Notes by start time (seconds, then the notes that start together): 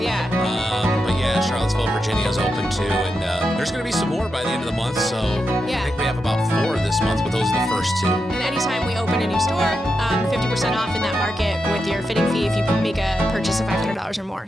Already playing: F#4 A4
0.05 B1 B2 B3 D#5
0.19 D#4 B4
0.31 F#3 B3 D#4 F#4 C#5 D#5 B5
0.45 D#4 D#5
0.57 A1 F#2 B3 F#5
0.71 F#4 B4
0.83 G#1 F#3 B3 D#4 F#4 A4 C#5 D#5 B5
0.97 F#4 B4
1.09 F#1 F#2 A3 D#5
1.23 C#4 C#5
1.34 F#1 F#3 A3 C#4 F#4 G#4 C#5 G#5
1.48 C#4 G#4 A4 B4
1.60 G#1 G#2 F#4 B4
1.75 A3
1.86 A1 A2 A3 F#4 A4 C#5 G#5
2.00 C#4
2.12 B1 B2 A3 D#5
2.25 D#4 B4
2.37 D#3 A3 B3 F#4 C#5 D#5 A5
2.51 A4 D#5
2.63 F#1 G#2 F#4 F#5
2.77 A3 B4
2.89 F#2 B3 F#4 A4 D#5 A5
3.03 D#4 D#5
3.15 E2 E4 E5
3.30 E4
3.40 E3 G#3 B3 E4 B4 G#5
3.55 B3 E4
3.67 B1 B2 E4
3.81 E4
3.92 E3 G#3 B3 E4 B4 G#5
4.06 B3 E4
4.19 E2 E5
4.33 B4
4.44 E3 G#3 B3 E4 B4 C#5 G#5
4.59 D#5
4.70 B1 G#2 E5
4.84 B4
4.95 A2 B3 E4 B4 C#5 G#5
5.10 B4
5.21 B1 B2 D#5
5.36 C#5
5.47 F#3 B3 D#4 F#4 D#5 B5
5.61 B4
5.73 C#2 C#3 B4
5.98 B1 B2 B3 F#4 D#5 B5
6.24 A1 A2 C#5
6.38 A5
6.49 E3 A3 C#4 E4 C#5 G#5 A5
6.64 C#4 E4 F#5
6.75 G#1 E2 E5
6.89 A5
7.00 A1 E3 A3 C#4 E4 C#5 G#5 A5
7.15 C#4 E4 A5
7.27 B1 B2 F#5
7.41 A5
7.52 F#3 B3 D#4 F#4 D#5 B5
7.67 B5
7.78 F#2 B5
8.04 F#3 B3 D#4 F#4 D#5 B5
8.18 D#4 F#4
8.30 B1 B2 B3 F#5
8.44 D#4 C#5
8.55 F#3 B3 D#4 F#4 D#5 B5
8.70 A4 E5
8.81 F#2 B3 F#5
8.96 F#4
9.06 F#3 B3 D#4 F#4 A4 D#5 B5
9.21 D#4
9.33 F#1 F#2 A3 A5
9.47 C#4 E5
9.58 F#3 A3 C#4 F#4 G#4 C#5 F#5 G#5
9.72 A3 C#4 G#4 G#5
9.84 G#1 C#3 F#4 A5
9.99 A3
10.10 A1 F#3 A3 C#4 F#4 G#4 A4 C#5 G#5
10.24 A3 C#4 G#4
10.36 B1 B2 A3 F#5
10.50 B4
10.61 D#3 A3 B3 F#4 A4 C#5 D#5 A5
10.75 A3 B3 F#4 D#5
10.87 F#1 G#2 A4 F#5
11.01 A3 C#5
11.12 F#2 B3 F#4 D#5 A5
11.27 A3
11.39 E2 E4 E5
11.53 E4
11.64 E3 G#3 B3 E4 B4 G#5
11.79 E4
11.90 B1 B2 E4
12.04 E4
12.15 E3 G#3 B3 E4 B4 C#5 G#5
12.30 E4 B4
12.42 A1 A2 E5
12.67 E3 A3 C#4 E4 C#5 D#5 A5
12.81 C#4 E4 C#5
12.93 E1 E2 E5
13.19 E3 A3 C#4 E4 C#5 A5
13.45 A1 A2 C#5
13.70 E3 A3 C#4 E4 B4 C#5 A5
13.85 A4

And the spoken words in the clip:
Yeah. Um, but yeah, Charlottesville, Virginia is open too, and uh, there's going to be some more by the end of the month. So well, I think we have about four this month, but those are the first two. And anytime we open a new store, um, 50% off in that market with your fitting fee if you p- make a purchase of $500 or more.